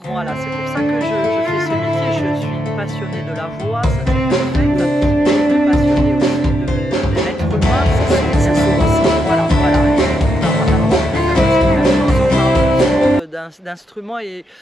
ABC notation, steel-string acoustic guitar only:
X:1
M:4/4
L:1/8
Q:1/4=127
K:Cmix
V:1 name="Steel-string acoustic guitar"
D,, A,, D, A, E A, D, A,, | D,, A,, D, A, E A, D, A,, | C, C E G c G E C | C, C E G c G E D,, |
[D,,A,,D,A,E]2 [A,,D,A,E]2 [D,,A,,D,A,E] [D,A,E] [A,,D,A,E] [D,A,E] | [D,,A,,D,A,E]2 [A,,D,A,E]2 [D,,A,,D,A,E] [D,A,E] [A,,D,A,E] [D,A,E] | [C,G,CEGc]2 [CEGc]2 [C,G,CEGc] [CEGc] [CEGc] [CEGc] |]